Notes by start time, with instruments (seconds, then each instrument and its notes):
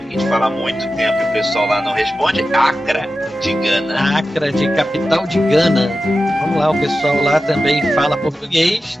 Already playing: nylon-string guitar A#3 C#4 F4
0.13 nylon-string guitar G3 C4 E4, flute C5
0.26 flute C#5
0.40 flute C5
0.68 flute E5
0.96 flute E5
1.52 flute F5
1.79 flute G5
2.32 nylon-string guitar G#3 C#4 F4, flute C5
2.49 flute C#5
2.63 flute C5
2.89 flute A#4
3.02 flute C5
3.16 flute C#5
3.30 flute C5
3.43 nylon-string guitar G3 C4 E4
3.98 nylon-string guitar G3 C4 G4
4.52 nylon-string guitar G3 C4 E4, flute C5
4.65 flute C#5
4.79 flute C5
4.94 nylon-string guitar G3 C4 E4
5.06 flute E5
5.27 flute F5
5.34 nylon-string guitar G3 C4 G4, flute E5
5.62 nylon-string guitar G3 C4 E4
5.88 flute F5
6.04 nylon-string guitar G3 C4 G4
6.16 flute G5
6.44 nylon-string guitar G3 C4 E4
6.70 nylon-string guitar G#3 C#4 F4, flute F5
6.87 flute G5
6.99 flute F5
7.12 nylon-string guitar G#3 C#4 G4
7.42 flute E5
7.54 nylon-string guitar G#3 C#4 E4, flute F5
7.82 nylon-string guitar A#3 C#4 F4, flute C#5
8.08 flute C5
8.22 nylon-string guitar A#3 C#4 F4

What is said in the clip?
porque a gente fala há muito tempo e o pessoal lá não responde, Acra, de Gana. Acra, de capital de Gana. Vamos lá, o pessoal lá também fala português,